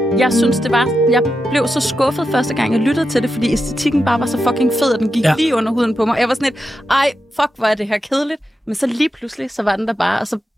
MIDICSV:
0, 0, Header, 1, 2, 480
1, 0, Start_track
1, 0, Key_signature, -2, "minor"
1, 0, Tempo, 744417
1, 320, Time_signature, 2, 2, 24, 8
1, 806, Tempo, 807537
1, 1286, Tempo, 877193
1, 1766, Tempo, 988468
1, 2726, Tempo, 947867
1, 4654, End_track
2, 0, Start_track
2, 0, Title_t, "Nylon-string guitar"
2, 0, Program_c, 0, 24
2, 0, Note_on_c, 0, 43, 88
2, 0, Note_on_c, 0, 67, 64
2, 0, Note_on_c, 0, 70, 74
2, 72, Note_on_c, 0, 55, 56
2, 200, Note_on_c, 0, 58, 61
2, 298, Note_off_c, 0, 43, 0
2, 312, Note_off_c, 0, 70, 0
2, 314, Note_off_c, 0, 55, 0
2, 315, Note_off_c, 0, 67, 0
2, 319, Note_off_c, 0, 58, 0
2, 330, Note_on_c, 0, 51, 71
2, 446, Note_on_c, 0, 67, 61
2, 555, Note_on_c, 0, 70, 73
2, 681, Note_off_c, 0, 67, 0
2, 689, Note_on_c, 0, 67, 51
2, 754, Note_off_c, 0, 70, 0
2, 797, Note_off_c, 0, 51, 0
2, 805, Note_on_c, 0, 48, 70
2, 810, Note_off_c, 0, 67, 0
2, 922, Note_on_c, 0, 69, 60
2, 1040, Note_on_c, 0, 75, 70
2, 1153, Note_off_c, 0, 69, 0
2, 1160, Note_on_c, 0, 69, 60
2, 1235, Note_off_c, 0, 75, 0
2, 1271, Note_off_c, 0, 48, 0
2, 1284, Note_off_c, 0, 69, 0
2, 1292, Note_on_c, 0, 50, 58
2, 1403, Note_on_c, 0, 67, 46
2, 1510, Note_on_c, 0, 72, 62
2, 1632, Note_off_c, 0, 67, 0
2, 1639, Note_on_c, 0, 67, 45
2, 1711, Note_off_c, 0, 72, 0
2, 1752, Note_off_c, 0, 50, 0
2, 1759, Note_on_c, 0, 50, 54
2, 1765, Note_off_c, 0, 67, 0
2, 1878, Note_on_c, 0, 66, 42
2, 2001, Note_on_c, 0, 72, 50
2, 2118, Note_off_c, 0, 66, 0
2, 2124, Note_on_c, 0, 66, 40
2, 2203, Note_off_c, 0, 72, 0
2, 2236, Note_off_c, 0, 50, 0
2, 2250, Note_off_c, 0, 66, 0
2, 2257, Note_on_c, 0, 43, 58
2, 2359, Note_on_c, 0, 58, 45
2, 2413, Note_on_c, 0, 62, 44
2, 2467, Note_on_c, 0, 67, 46
2, 2516, Note_on_c, 0, 70, 45
2, 3825, Note_off_c, 0, 43, 0
2, 3931, Note_off_c, 0, 58, 0
2, 3987, Note_off_c, 0, 62, 0
2, 4043, Note_off_c, 0, 67, 0
2, 4095, Note_off_c, 0, 70, 0
2, 4654, End_track
0, 0, End_of_file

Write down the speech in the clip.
jeg synes, det var... Jeg blev så skuffet første gang, jeg lyttede til det, fordi æstetikken bare var så fucking fed, og den gik Ja. lige under huden på mig. Jeg var sådan lidt, ej, fuck, hvor er det her kedeligt. Men så lige pludselig, så var den der bare, og så